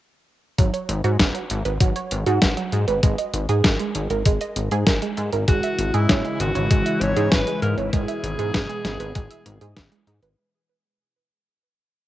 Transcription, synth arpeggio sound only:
0.58 F#3
0.74 C#5
1.04 F#4
1.19 B4
1.35 F#3
1.65 B4
1.81 F#3
1.96 C#5
2.27 F#4
2.42 B4
2.57 F#3
2.88 B4
3.03 G#3
3.19 D#5
3.49 G#4
3.64 A#4
3.80 G#3
4.10 A#4
4.26 G#3
4.41 D#5
4.72 G#4
4.87 A#4
5.02 G#3
5.33 A#4
5.48 G#3
5.64 E5
5.94 G#4
6.09 C#5
6.25 G#3
6.55 C#5
6.71 G#3
6.86 E5
7.17 G#4
7.32 C#5
7.47 G#3
7.78 C#5
7.93 G#3
8.08 E5
8.39 G#4
8.54 B4
8.70 G#3
9.00 B4
9.15 G#3
9.31 E5
9.61 G#4
9.77 B4
9.92 G#3
10.23 B4

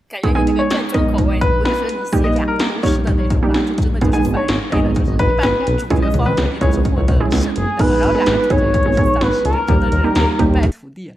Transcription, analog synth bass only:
4.01 G#1
4.25 G#1
4.49 G#1
4.72 G#1
4.84 G#1
5.08 G#1
5.19 G#1
5.43 G#1
5.67 B1
5.90 C#2
6.14 C#2
6.38 C#2
6.61 C#2
6.73 C#2
6.97 C#2
7.08 C#2
7.32 C#2
7.56 F#1
7.79 G#1
8.03 G#1
8.27 G#1
8.50 G#1
8.62 G#1
8.86 G#1
8.97 G#1
9.21 G#1
9.45 C#2
9.68 D#2
9.92 D#2
10.16 D#2
10.39 D#2
10.51 D#2

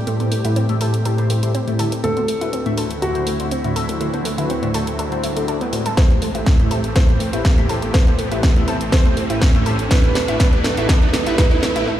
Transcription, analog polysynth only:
0.07 A2 A3 E4 G4 C5
0.20 A2 A3 E4 G4 C5
0.45 A2 A3 E4 G4 B4
0.69 A2 A3 E4 G4 E5
0.81 A2 A3 E4 G4 C5
1.05 A2 A3 E4 G4 C5
1.18 A2 A3 E4 G4 C5
1.43 A2 A3 E4 G4 C5
1.68 A2 A3 E4 G4 E5
1.79 D3 A3 E4 G4 E5
2.04 D3 A3 D4 F#4 C5
2.17 D3 A3 D4 F#4 C5
2.41 D3 A3 D4 F#4 B4
2.66 D3 A3 D4 F#4 E5
2.78 D3 A3 D4 F#4 C5
3.02 D3 A3 D4 F#4 C5
3.15 D3 A3 D4 F#4 C5
3.40 D3 A3 D4 F#4 C5
3.64 D3 A3 D4 F#4 E5
3.76 D3 A3 D4 F#4 E5
4.01 D3 A3 D4 F#4 C5
4.14 D3 A3 D4 F#4 C5
4.38 D3 A3 D4 F#4 B4
4.63 D3 A3 D4 F#4 E5
4.74 D3 A3 D4 F#4 C5
4.99 D3 A3 D4 F#4 C5
5.12 D3 A3 D4 F#4 C5
5.36 D3 A3 D4 F#4 D5
5.48 D3 A3 D4 F#4 D5
5.73 A2 A3 D4 F#4 C5
5.97 A2 A3 E4 G4 C5
6.10 A2 A3 E4 G4 C5
6.35 A2 A3 E4 G4 B4
6.59 A2 A3 E4 G4 E5
6.71 A2 A3 E4 G4 C5
6.96 A2 A3 E4 G4 C5
7.09 A2 A3 E4 G4 C5
7.33 A2 A3 E4 G4 B4
7.58 A2 A3 E4 G4 E5
7.69 A2 A3 E4 G4 C5
7.94 A2 A3 E4 G4 C5
8.07 A2 A3 E4 G4 C5
8.32 A2 A3 E4 G4 B4
8.56 A2 A3 E4 G4 E5
8.68 A2 A3 E4 G4 C5
8.92 A2 A3 E4 G4 C5
9.05 A2 A3 E4 G4 C5
9.30 A2 A3 E4 G4 B4
9.55 A2 A3 E4 G4 E5
9.66 A2 A3 E4 G4 C5
9.91 A2 A3 E4 G4 B4
10.04 A2 A3 E4 G4 B4
10.28 A2 A3 E4 G4 B4
10.40 A2 E4 G4 B4
10.53 A2 A3 E4 G4 B4
10.77 A2 A3 E4 G4 B4
10.89 A2 A3 E4 G4 B4
11.02 A2 A3 E4 G4 B4
11.26 A2 A3 E4 G4 B4
11.38 A2 A3 B4
11.51 A2 A3 E4 G4 B4
11.76 A2 A3 E4 G4 B4

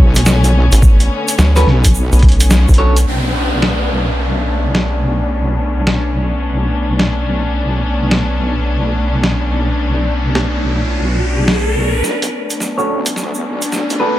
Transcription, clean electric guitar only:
1.56 D4 F#4 A4 B4
2.78 D4 F#4 A4 C#5
12.78 D4 F#4 A4 C#5
14.00 D4 F#4 A4 B4

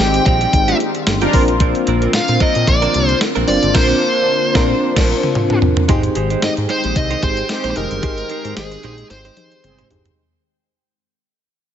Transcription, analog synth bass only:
0.00 G#1
0.26 A#1
0.53 G#1
1.07 G1
1.34 A#1
1.88 A#1
2.14 A#2
2.29 A#2
2.56 A#2
2.68 A#1
2.95 C2
3.36 A#1
3.48 G1
3.63 G#1
3.75 A#1
4.55 A#1
4.96 A#1
5.89 G#1
6.16 G#1
6.43 G#2
6.58 G#2
6.85 A#1
6.96 C2
7.23 G#1
7.64 A#1
7.77 F1
7.91 G1
8.03 G#1
8.45 G#2
8.57 G#1
8.84 A#1
9.10 G#1
9.64 G1
9.91 G1

